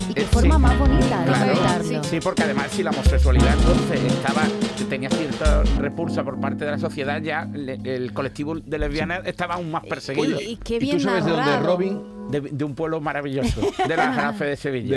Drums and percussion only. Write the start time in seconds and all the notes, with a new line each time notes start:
0.18 snare
0.33 kick, closed hi-hat
0.51 closed hi-hat
0.67 kick, closed hi-hat
0.86 kick
1.01 snare, closed hi-hat
1.35 closed hi-hat
1.54 snare
1.68 closed hi-hat
2.03 closed hi-hat
2.21 closed hi-hat
2.37 snare, closed hi-hat
2.57 snare
2.72 closed hi-hat
2.91 snare
3.06 kick, closed hi-hat
3.24 closed hi-hat
3.40 snare, closed hi-hat
3.49 snare, closed hi-hat
3.59 snare, closed hi-hat
3.67 snare, closed hi-hat
3.74 snare, closed hi-hat
3.94 snare
4.09 snare, closed hi-hat
4.27 snare, closed hi-hat
4.35 snare, closed hi-hat
4.42 snare, closed hi-hat
4.61 snare, closed hi-hat
4.77 closed hi-hat
5.11 snare, closed hi-hat
5.30 snare
5.45 closed hi-hat
5.64 snare